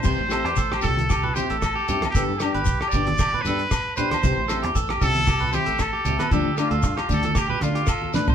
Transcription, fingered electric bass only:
X:1
M:4/4
L:1/16
Q:"Swing 16ths" 1/4=115
K:C
V:1 name="Fingered electric bass" clef=bass
C,, A,,,2 E,, A,,,2 C,,4- C,, A,,,3 G,, z | G,,, G,,2 G,,, B,,, z G,,,4 G,,2 z4 | C,, A,,,2 E,, A,,,2 C,,4- C,, A,,,3 _D,, z | D,, D,2 D,, G,, z D,,4 D,2 z4 |]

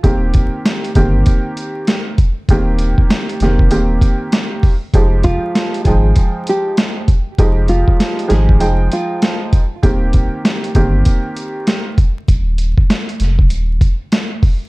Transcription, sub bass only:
X:1
M:4/4
L:1/16
Q:"Swing 16ths" 1/4=98
K:Ebmix
V:1 name="Sub bass" clef=bass
E,,,3 z3 G,,,2 z8 | E,,,3 z3 F,,,2 E,,,2 z6 | F,,,3 z3 A,,,2 z8 | F,,,3 z3 A,,,2 F,,,2 z6 |
E,,,3 z3 G,,,2 z8 | E,,,3 z3 F,,,2 E,,,2 z6 |]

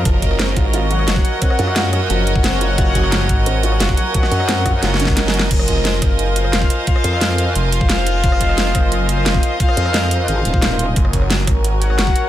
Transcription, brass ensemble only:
X:1
M:4/4
L:1/16
Q:1/4=176
K:Fphr
V:1 name="Brass ensemble"
z8 z2 [Gdg]6 | [Gdg]6- [Gdg] [Gdg]8- [Gdg]- | [Gdg]8- [Gdg]2 [Gdg]6 | [Gdg]6- [Gdg] [Gdg]6- [Gdg] [Gdg] z |
z8 z2 [Fcf]6 | [Fcf]6- [Fcf] [Fcf]8- [Fcf]- | [Fcf]8- [Fcf]2 [Fcf]6 | [Fcf]6- [Fcf] [Fcf]8- [Fcf] |
z8 z2 [Gdg]6 |]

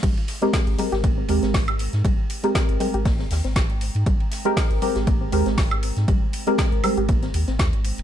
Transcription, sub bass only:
X:1
M:4/4
L:1/16
Q:"Swing 16ths" 1/4=119
K:Ab
V:1 name="Sub bass" clef=bass
A,,, z4 A,,, z A,,,3 E,, A,,,4 A,, | A,,, z4 A,,, z A,,,3 E,, A,,,4 A,, | A,,, z4 A,,, z A,,,3 E,, A,,,4 A,, | A,,, z4 A,,, z A,,,3 E,, A,,, E,, A,,,2 E,,, |]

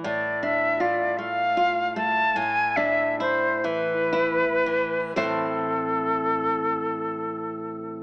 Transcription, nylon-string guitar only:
X:1
M:6/8
L:1/8
Q:3/8=44
K:Am
V:1 name="Nylon-string guitar"
A,, D F A, F A, | A,, D E E, E E, | [A,,E,CEAc]6 |]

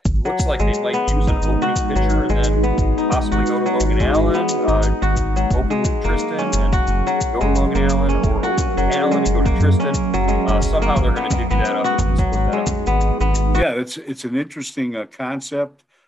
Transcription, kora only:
X:1
M:4/4
L:1/16
Q:"Swing 16ths" 1/4=88
K:G#m
V:1 name="Kora"
z F, z G, z B, z D2 F2 F, z G, z B, | z D2 F2 F, z G, z B, z D2 F2 F, | z G, z A, z C2 F2 F, z G, z A, z C- | C F2 F, z G, z A, z C z F, G, C z A, |
z B, z B, z F2 F, z G, z B, z B, z F |]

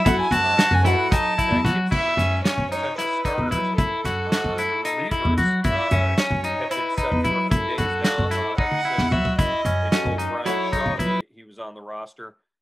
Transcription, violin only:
X:1
M:7/8
L:1/16
Q:1/4=112
K:F#dor
V:1 name="Violin"
f g a3 g f2 a4 z2 | e4 c2 c2 B4 B2 | A12 z2 | e4 c4 B6 |
A8 f4 e2 | d6 z2 c4 B2 |]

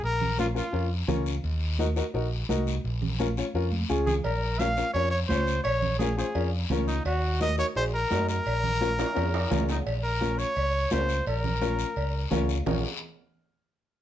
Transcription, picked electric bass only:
X:1
M:4/4
L:1/8
Q:1/4=171
K:Bbm
V:1 name="Picked electric bass" clef=bass
B,,,4 F,,2 D,,2 | E,,4 B,,,2 C,,2 | B,,,4 F,,2 D,,2 | B,,,4 F,,2 D,,2 |
B,,,4 F,,2 D,,2 | E,,4 B,,,2 G,,2 | B,,,4 F,,2 D,,2 | B,,,4 D,,2 D,,2 |
B,,,4 D,,2 D,,2 | B,,, z6 z |]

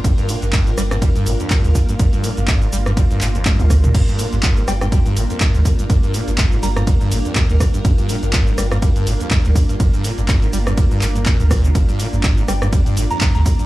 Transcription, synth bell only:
X:1
M:4/4
L:1/16
Q:"Swing 16ths" 1/4=123
K:Gm
V:1 name="Synth bell"
z16 | z16 | z6 g g g z6 z | z6 b b z8 |
z16 | z16 | z6 g z4 b b b b z |]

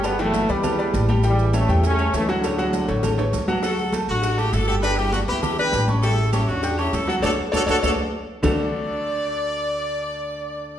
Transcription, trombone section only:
X:1
M:4/4
L:1/8
Q:1/4=200
K:D
V:1 name="Trombone section" clef=bass
[G,B,] [F,A,]2 [E,G,]4 z | [E,G,]2 [E,A,]2 [A,C]2 [E,A,] [A,,D,]- | [A,,D,]6 z2 | z8 |
z8 | z8 | z8 | z8 |
z8 |]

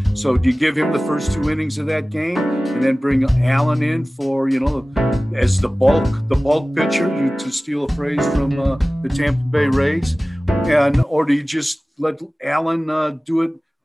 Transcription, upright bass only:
X:1
M:4/4
L:1/8
Q:"Swing" 1/4=130
K:Emix
V:1 name="Upright bass" clef=bass
G,, E,, z3 =G,, ^G,,2- | G,, z4 ^A,, B,,2- | B,, z3 C, B,, A,, F,, | =G,, ^G,, A,, C,2 z3 |
z2 E, C, (3D, C, D, E, C, | B,, G,, F,, ^D,, ^E,, =G,, A,, B,, |]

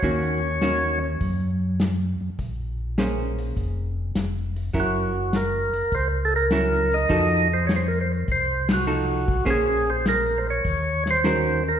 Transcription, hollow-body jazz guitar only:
X:1
M:4/4
L:1/8
Q:"Swing" 1/4=102
K:Bbm
V:1 name="Hollow-body jazz guitar"
[E,B,DG] z [E,B,DG] z4 z | z2 [B,DAc]3 z3 | [G,D_FB] z4 z [G,DFB] z | [F,EG=A] z4 z [F,EGA] z |
[B,DAc] z4 z [E,DGB] z |]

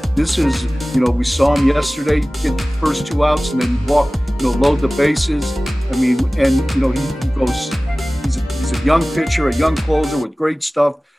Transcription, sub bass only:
X:1
M:4/4
L:1/16
Q:"Swing 16ths" 1/4=117
K:Cm
V:1 name="Sub bass" clef=bass
C,,4- C,, z3 C,, z E,, C,, z4 | A,,,4- A,,, z4 z F,,, z2 A,, G,,, z | G,,,4- G,,, z3 G,,, z B,,, G,,, z4 | C,,4- C,, z4 z B,,, z2 G,,, C,, z |
C,,4- C,, z3 C,, z E,, C,, z4 |]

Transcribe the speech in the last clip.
this is you know we saw him yesterday get the first two outs and then walk you know load the bases. I mean, and you know he he goes he's he's a young pitcher, a young closer with great stuff,